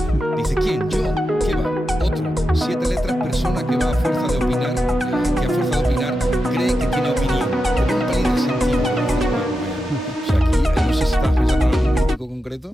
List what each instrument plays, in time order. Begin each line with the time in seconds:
Already playing: analog polysynth D#3 A#3 D#4, analog synth pad D#3 D#4 F#4 G#4, riser
0.09 analog synth bass A#1, synth arpeggio sound D#5
0.21 synth arpeggio sound A#4, analog synth lead A#4
0.33 synth arpeggio sound D#5
0.45 analog synth bass D#1, synth arpeggio sound A#4, open hi-hat
0.57 analog synth bass D#1, synth arpeggio sound F#4, analog synth lead F#4
0.69 synth arpeggio sound D#4
0.81 synth arpeggio sound F#4
0.93 analog synth bass D#1, analog synth lead F#4, synth arpeggio sound A#4, open hi-hat
1.05 analog synth bass D#1, synth arpeggio sound D#5
1.17 synth arpeggio sound F#5
1.29 analog polysynth D#3 A#3 D#4, analog synth lead G#4, synth arpeggio sound D#5
1.41 analog synth bass D#1, synth arpeggio sound A#4, open hi-hat
1.53 analog synth bass D#1, synth arpeggio sound F#4
1.65 synth arpeggio sound D#4, analog synth lead B4
1.77 synth arpeggio sound F#4
1.89 analog synth bass D#1, synth arpeggio sound F#5, open hi-hat
2.01 analog synth bass A#1, synth arpeggio sound D#5
2.13 synth arpeggio sound A#4
2.25 synth arpeggio sound D#5
2.37 analog synth bass D#1, synth arpeggio sound A#4, open hi-hat
2.49 analog synth bass D#2, synth arpeggio sound F#4
2.61 analog synth lead B3, synth arpeggio sound D#4, analog synth pad B4, mid tom, shaker
2.73 synth arpeggio sound D#5
2.85 analog synth bass D#1, synth arpeggio sound B4, open hi-hat, shaker
2.97 analog synth bass D#1, synth arpeggio sound D#5, mid tom, shaker
3.09 analog synth lead B3, synth arpeggio sound F#5, shaker
3.21 analog polysynth B2 F#3 B3, synth arpeggio sound D#5, low woodblock
3.33 analog synth bass D#1, synth arpeggio sound B4, open hi-hat, mid tom, shaker
3.45 analog synth bass D#1, synth arpeggio sound F#4, shaker
3.57 synth arpeggio sound D#4, mid tom, shaker
3.69 analog synth lead B3, synth arpeggio sound F#4
3.81 analog synth bass D#1, synth arpeggio sound F#5, open hi-hat, shaker
3.93 analog synth bass A#1, synth arpeggio sound D#5, shaker
4.05 analog synth lead D#4, synth arpeggio sound B4, low woodblock, shaker
4.17 synth arpeggio sound D#5
4.29 analog synth bass D#1, synth arpeggio sound B4, open hi-hat, mid tom, shaker
4.41 analog synth bass D#1, analog synth lead B3, synth arpeggio sound F#4, shaker
4.53 synth arpeggio sound D#4, mid tom, shaker
4.65 synth arpeggio sound D#5
4.77 analog synth bass D#1, analog synth lead B3, synth arpeggio sound B4, open hi-hat, shaker
4.89 analog synth bass D#1, synth arpeggio sound D#5, low woodblock, shaker
5.01 synth arpeggio sound F#5, shaker
5.13 analog polysynth B2 F#3 B3, analog synth lead D4, synth arpeggio sound D#5
5.25 analog synth bass D#1, synth arpeggio sound B4, open hi-hat, mid tom, shaker
5.37 analog synth bass D#1, synth arpeggio sound F#4, shaker
5.49 synth arpeggio sound D#4, analog synth lead F4, mid tom, shaker
5.61 synth arpeggio sound F#4
5.73 analog synth bass D#1, synth arpeggio sound F#5, open hi-hat, low woodblock, shaker
5.85 analog synth bass A#1, synth arpeggio sound D#5, mid tom, shaker
5.97 synth arpeggio sound B4, shaker
6.09 synth arpeggio sound D#5
6.21 analog synth bass D#1, synth arpeggio sound B4, open hi-hat, mid tom, shaker
6.33 analog synth bass D#1, synth arpeggio sound F#4, shaker
6.45 analog synth lead B3, synth arpeggio sound D#4, analog synth pad A#4, mid tom, shaker
6.57 synth arpeggio sound D#5, low woodblock
6.69 analog synth bass D#1, synth arpeggio sound B4, open hi-hat, mid tom, shaker
6.81 analog synth bass D#1, synth arpeggio sound D#5, shaker
6.93 analog synth lead B3, synth arpeggio sound F#5, mid tom, shaker
7.05 analog polysynth B2 F#3 B3, synth arpeggio sound D#5
7.17 analog synth bass D#1, synth arpeggio sound B4, open hi-hat, mid tom, shaker
7.29 analog synth bass D#1, synth arpeggio sound F#4, shaker
7.41 synth arpeggio sound D#4, mid tom, low woodblock, shaker
7.53 analog synth lead B3, synth arpeggio sound F#4
7.65 analog synth bass D#1, synth arpeggio sound F#5, open hi-hat, mid tom, shaker
7.77 analog synth bass A#1, synth arpeggio sound D#5, shaker
7.89 analog synth lead D#4, synth arpeggio sound B4, mid tom, shaker
8.01 synth arpeggio sound D#5
8.13 analog synth bass D#1, synth arpeggio sound B4, open hi-hat, mid tom, shaker
8.25 analog synth bass D#1, analog synth lead B3, synth arpeggio sound F#4, low woodblock, shaker
8.37 synth arpeggio sound D#4, mid tom, shaker
8.49 synth arpeggio sound D#5, mid tom
8.61 analog synth bass D#1, analog synth lead B3, synth arpeggio sound B4, open hi-hat, mid tom, shaker
8.73 analog synth bass D#1, synth arpeggio sound D#5, mid tom, shaker
8.85 synth arpeggio sound F#5, mid tom, shaker
8.97 analog polysynth B2 F#3 B3, analog synth lead D4, synth arpeggio sound D#5, mid tom
9.09 analog synth bass D#1, synth arpeggio sound B4, open hi-hat, mid tom, low woodblock, shaker
9.21 analog synth bass D#1, synth arpeggio sound F#4, mid tom, shaker
9.33 analog synth lead A#3
10.29 analog synth pad D#3 D#4 F#4 A#4, analog synth lead D#4, synth arpeggio sound D#4, kick, sub drop, shaker
10.41 synth arpeggio sound D#5, low woodblock
10.53 analog synth bass D#1, synth arpeggio sound A#4, open hi-hat, shaker
10.65 analog synth bass D#1, synth arpeggio sound D#5, shaker
10.77 analog synth lead D#4, synth arpeggio sound F#5, kick, snare, low woodblock, shaker
10.89 analog polysynth D#3 A#3 D#4, synth arpeggio sound D#5
11.01 analog synth bass D#1, synth arpeggio sound A#4, open hi-hat, low woodblock, shaker
11.13 analog synth bass D#1, synth arpeggio sound F#4, shaker
11.25 synth arpeggio sound D#4, kick, shaker
11.37 analog synth lead D#4, synth arpeggio sound F#4, low woodblock
11.49 analog synth bass D#1, synth arpeggio sound F#5, open hi-hat, shaker
11.61 analog synth bass A#1, synth arpeggio sound D#5, low woodblock, shaker
11.73 analog synth lead F#4, synth arpeggio sound A#4, kick, snare, shaker
11.85 synth arpeggio sound D#5
11.97 analog synth bass D#1, synth arpeggio sound A#4, open hi-hat, low woodblock, shaker
12.09 analog synth bass D#1, analog synth lead D#4, synth arpeggio sound F#4, shaker